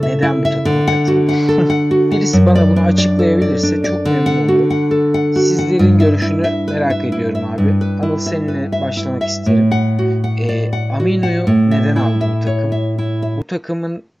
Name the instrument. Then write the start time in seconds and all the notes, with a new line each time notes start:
nylon-string guitar
Already playing: C#3 E4 A4
0.03 E5
0.23 E4
0.45 E5
0.65 D3
0.88 F#5
1.08 F#4
1.29 F#5
1.49 A4
1.70 F#5
1.91 F#4
2.11 F#5
2.33 F#2
2.55 D5
2.76 D4
2.98 D5
3.19 A4
3.42 D5
3.63 D4
3.84 D5
4.05 D3
4.26 F#5
4.48 F#4
4.70 F#5
4.91 A4
5.14 F#5
5.36 F#4
5.59 F#5
5.79 G2
6.00 E5
6.22 E4
6.44 E5
6.68 B4
6.90 E5
7.12 E4
7.35 E5
7.58 G2
7.81 B4
8.03 E4
8.26 E5
8.48 B4
8.72 E5
8.97 E4
9.21 E5
9.46 A2
9.71 F#5
9.99 F#4
10.24 F#5
10.49 D5
10.73 F#5
11.00 F#4
11.23 F#5
11.47 A2
11.71 E5
11.96 E4
12.21 E5
12.47 C#5
12.72 E5
12.98 E4
13.22 E5